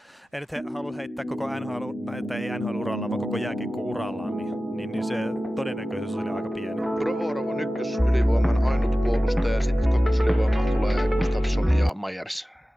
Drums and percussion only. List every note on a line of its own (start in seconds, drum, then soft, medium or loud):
0.83 closed hi-hat soft
1.30 closed hi-hat medium
1.44 closed hi-hat soft
1.67 closed hi-hat soft
1.76 closed hi-hat medium
2.22 closed hi-hat soft
2.68 closed hi-hat soft
2.82 closed hi-hat soft
3.14 closed hi-hat soft
3.28 closed hi-hat soft
3.51 closed hi-hat soft
3.60 closed hi-hat medium
4.07 closed hi-hat medium
4.52 closed hi-hat soft
4.98 closed hi-hat soft
5.12 closed hi-hat soft
5.36 closed hi-hat soft
5.45 closed hi-hat medium
5.91 closed hi-hat soft
6.37 closed hi-hat soft
6.52 closed hi-hat soft
6.83 closed hi-hat soft
6.98 closed hi-hat soft
7.21 closed hi-hat soft
7.29 closed hi-hat soft
7.75 closed hi-hat soft
8.21 closed hi-hat soft
8.44 snare loud
8.68 closed hi-hat soft
8.82 closed hi-hat soft
9.05 closed hi-hat soft
9.14 closed hi-hat soft
9.37 snare medium
9.60 closed hi-hat soft
10.06 closed hi-hat soft
10.21 closed hi-hat soft
10.29 snare medium
10.53 closed hi-hat soft
10.67 closed hi-hat soft
10.90 closed hi-hat soft
10.99 closed hi-hat soft
11.21 snare medium
11.44 closed hi-hat soft